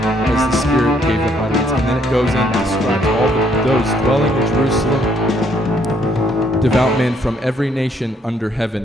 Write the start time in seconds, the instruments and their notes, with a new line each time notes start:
Already playing: fingered electric bass A1, overdriven electric guitar A2
0.03 ride
0.25 fingered electric bass C2, overdriven electric guitar C3, kick, ride
0.52 snare, ride
0.62 fingered electric bass D2, overdriven electric guitar D3, kick
0.67 snare
0.79 ride
0.99 fingered electric bass E2, overdriven electric guitar E3, kick, ride
1.28 ride
1.37 fingered electric bass A1, overdriven electric guitar A2
1.50 fingered electric bass D2, overdriven electric guitar D3
1.54 snare, ride
1.76 fingered electric bass C2, overdriven electric guitar C3, kick, ride
2.03 ride
2.26 fingered electric bass A1, overdriven electric guitar A2, kick, ride
2.50 fingered electric bass G1, overdriven electric guitar G2, ride
2.54 snare
2.67 snare
2.80 snare
2.88 fingered electric bass G2, overdriven electric guitar G3, floor tom
3.00 fingered electric bass A1, overdriven electric guitar A2 E3 A3 C#4, kick, crash
3.05 overdriven electric guitar A4
3.28 kick, crash
3.41 crash
3.53 kick, crash
3.67 crash
3.78 kick, crash
3.93 crash
4.03 kick, crash
4.17 crash
4.28 kick, crash
4.41 crash
4.53 kick, crash
4.66 crash
4.78 kick, crash
4.92 crash
5.03 kick, crash
5.16 crash
5.29 snare
5.42 snare
5.53 high tom
5.65 high tom
5.77 high tom
5.90 mid tom
6.03 mid tom
6.16 mid tom
6.29 mid tom
6.42 mid tom
6.54 floor tom
6.66 floor tom
6.71 fingered electric bass A1, overdriven electric guitar A2 E3 A3 C#4 A4, kick, snare, crash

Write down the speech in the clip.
as the Spirit gave them utterance. And then it goes in and describes all the, those dwelling in Jerusalem devout men from every nation under heaven.